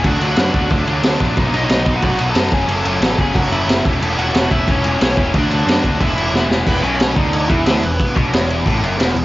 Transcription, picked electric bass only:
0.05 0.17 D2 medium
0.20 0.33 D2 loud
0.38 0.50 F#2 loud
0.54 0.66 D2 medium
0.70 0.83 D2 loud
0.87 1.00 D2 loud
1.03 1.16 D2 medium
1.20 1.33 A#1 medium
1.37 1.50 B1 medium
1.52 1.65 B1 loud
1.70 1.82 B1 medium
1.87 1.99 B1 medium
2.03 2.15 B1 medium
2.20 2.32 B1 medium
2.35 2.48 F#2 medium
2.52 2.65 F#1 medium
2.68 2.81 F#1 loud
2.85 2.98 F#1 loud
3.01 3.14 A1 loud
3.18 3.31 F#1 medium
3.35 3.48 F#1 medium
3.51 3.64 F#1 loud
3.67 3.80 F#1 medium
3.85 3.98 E1 medium
4.01 4.14 E1 loud
4.17 4.30 E1 medium
4.34 4.47 E1 medium
4.52 4.64 E1 medium
4.68 4.80 E1 medium
4.84 4.97 E1 medium
5.01 5.14 B1 medium
5.17 5.30 E1 loud
5.34 5.47 D2 loud
5.50 5.63 D2 loud
5.66 5.79 F#2 medium
5.84 5.97 D2 medium
6.01 6.13 E1 medium
6.15 6.28 E1 loud
6.32 6.45 E1 loud
6.48 6.62 E1 medium
6.67 6.82 E1 loud
6.83 7.14 B1 loud
7.16 7.47 D2 loud
7.50 7.65 E2 medium
7.66 7.81 D2 loud
7.82 7.97 E1 medium
8.17 8.31 B1 loud
8.32 8.63 E1 loud
8.66 8.81 A1 loud
8.81 8.97 F#1 loud
8.98 9.14 E1 loud
9.14 9.24 E1 medium

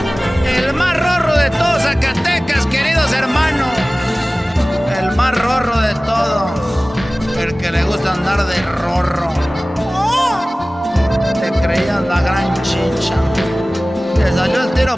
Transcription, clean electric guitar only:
0.00 0.16 A2 medium
0.00 0.16 E3 medium
0.00 0.16 G3 medium
0.00 0.16 C4 medium
0.00 0.15 E4 medium
0.00 0.13 A4 medium
0.15 1.35 G3 soft
0.15 1.36 C4 soft
0.15 1.36 E4 soft
0.15 1.39 A4 soft
1.34 2.93 A2 medium
1.34 2.94 E3 medium
1.34 2.95 G3 medium
1.34 2.95 C4 medium
1.39 2.96 E4 medium
1.39 2.97 A4 medium
2.95 3.35 A2 medium
2.95 3.36 E3 medium
2.95 3.36 G3 medium
2.95 3.36 C4 medium
2.95 3.35 E4 medium
2.95 3.33 A4 medium
3.35 4.56 C4 soft
3.35 4.56 E4 soft
3.35 4.57 A4 medium
3.39 4.56 G3 soft
4.55 4.95 B2 medium
4.55 4.96 F#3 medium
4.55 4.96 A3 medium
4.55 4.96 D4 medium
4.55 4.94 A4 medium
4.95 6.16 D4 soft
4.95 6.17 A4 soft
4.99 6.16 A3 soft
6.15 6.55 B2 medium
6.15 6.56 F#3 medium
6.15 6.56 A3 medium
6.15 6.55 D4 medium
6.15 6.53 A4 medium
6.54 7.78 D4 soft
6.54 7.79 A4 soft
6.58 7.77 A3 soft
7.74 9.33 D3 medium
7.74 9.34 F3 medium
7.74 9.36 C4 medium
7.79 9.35 D4 medium
7.79 9.37 A4 medium
9.35 9.75 D3 medium
9.35 9.76 F3 medium
9.35 9.76 C4 medium
9.35 9.76 D4 medium
9.35 9.73 A4 medium
9.74 10.96 D4 soft
9.74 10.99 A4 medium
9.79 10.96 C4 soft
10.94 12.15 A2 medium
10.94 12.56 E3 medium
10.94 12.16 G3 medium
10.94 12.17 C4 medium
10.94 12.15 E4 medium
12.15 12.55 G3 soft
12.15 12.56 C4 soft
12.15 12.55 E4 medium
12.55 13.35 A2 medium
12.55 13.34 E3 medium
12.55 13.35 G3 medium
12.55 13.37 C4 medium
12.55 13.38 E4 medium
13.35 14.14 E3 soft
13.35 14.16 G3 medium
13.35 14.18 C4 medium
13.35 14.17 E4 medium
14.14 14.87 F3 medium
14.14 14.87 A3 medium
14.19 14.87 C4 medium
14.19 14.87 E4 medium

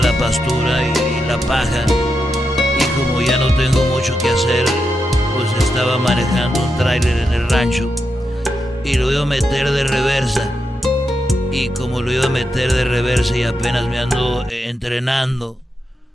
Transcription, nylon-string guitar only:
0.04 0.97 C#5 medium
0.98 1.89 C#5 medium
1.90 2.58 A#4 medium
2.58 3.28 C#5 medium
3.29 3.75 D#5 loud
3.76 4.23 C5 loud
4.24 4.69 A#4 medium
4.69 7.01 G#4 medium
7.53 9.43 A#4 medium
9.43 9.86 G#4 medium
9.92 10.84 G#4 medium
10.84 11.08 C5 medium
11.08 12.90 A#4 medium

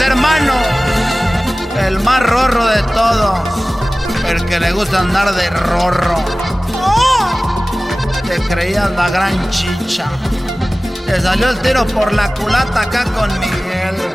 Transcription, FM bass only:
0.06 0.37 F1 medium
0.53 0.84 F1 medium
0.87 1.19 F1 loud
1.24 1.59 F1 medium
1.58 1.89 C2 medium
1.94 2.24 F1 medium
2.41 2.71 F1 medium
2.75 3.07 F1 loud
3.11 3.47 F1 medium
3.45 3.77 C2 medium
3.82 4.12 F1 loud
4.28 4.59 F1 medium
4.63 4.94 F1 loud
4.99 5.34 F1 medium
5.33 5.64 C2 medium
5.69 5.99 F1 medium
6.16 6.46 F1 medium
6.50 6.82 F1 loud
6.86 7.22 F1 medium
7.20 7.52 C2 medium
7.56 7.87 F1 medium
8.03 8.34 F1 medium
8.38 8.69 F1 loud
8.74 9.09 F1 medium
9.08 9.39 C2 medium
9.44 9.74 F1 medium
10.25 10.57 F1 loud
10.61 10.97 F1 medium
10.95 11.27 C2 medium
11.32 11.62 F1 medium
11.78 12.09 F1 medium
12.13 12.44 F1 loud
12.49 12.84 F1 medium
12.83 13.14 C2 medium
13.19 13.49 F1 medium

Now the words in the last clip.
hermanos. El más rorro de todos el que le gusta andar de rorro. Te creías la gran chicha. Te salió el tiro por la culata acá con Miguel.